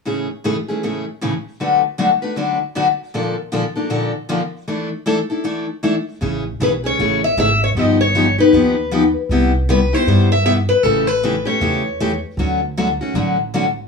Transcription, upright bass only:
X:1
M:4/4
L:1/8
Q:"Swing" 1/4=156
K:A
V:1 name="Upright bass" clef=bass
z8 | z8 | z8 | z8 |
A,,,2 B,,,2 A,,,2 G,,,2 | =G,,,4 ^D,,4 | =C,,4 =G,,4 | A,,,4 E,,4 |
D,,4 A,,,4 |]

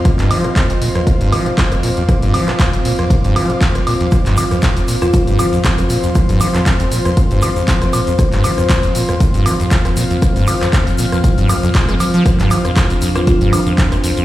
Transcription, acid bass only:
X:1
M:4/4
L:1/16
Q:"Swing 16ths" 1/4=118
K:Cm
V:1 name="Acid bass" clef=bass
F,, G,, F, F,, F,, F,, B,, F,, F,, G,, F, F,, F,, F,, B,, F,, | F,, G,, F, F,, F,, F,, B,, F,, F,, G,, F, F,, F,, F,, B,, F,, | F,, G,, F, F,, F,, F,, B,, F,, F,, G,, F, F,, F,, F,, B,, F,, | F,, G,, F, F,, F,, F,, B,, F,, F,, G,, F, F,, F,, F,, B,, F,, |
F,, G,, F, F,, F,, F,, B,, F,, F,, G,, F, F,, F,, F,, B,, F,, | F,, G,, F, F,, F,, F,, B,, F,, F,, G,, F,, F,, A,, A, F, F, | F,, G,, F, F,, F,, F,, F,, F,, F,, G,, F, F,, F,, F,, F,, F,, |]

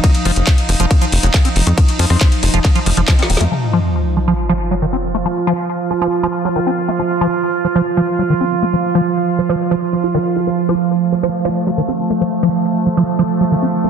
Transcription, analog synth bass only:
X:1
M:4/4
L:1/16
Q:1/4=138
K:none
V:1 name="Analog synth bass" clef=bass
z2 F,,, F,,, z2 F,,, F,,, z2 F,,, F,,, z2 F,,, F,, | z2 F,, F,, z2 F,,, F,,, z2 F,,, F,,, z2 _E,,, F,, | z16 | z16 |
z16 | z16 | z16 | z16 |]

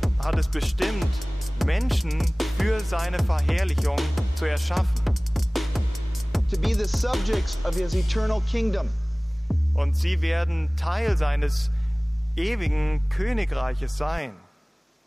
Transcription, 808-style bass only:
X:1
M:4/4
L:1/8
Q:1/4=152
K:Glyd
V:1 name="808-style bass" clef=bass
G,,,8 | A,,,8 | D,,8 | A,,,8 |
G,,,4 E,,,4 | A,,,8 | D,,8 | A,,,8 |
G,,,8 |]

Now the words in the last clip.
hat es bestimmt, Menschen für seine Verherrlichung zu erschaffen. to be the subjects of his eternal kingdom. Und sie werden Teil seines ewigen Königreiches sein.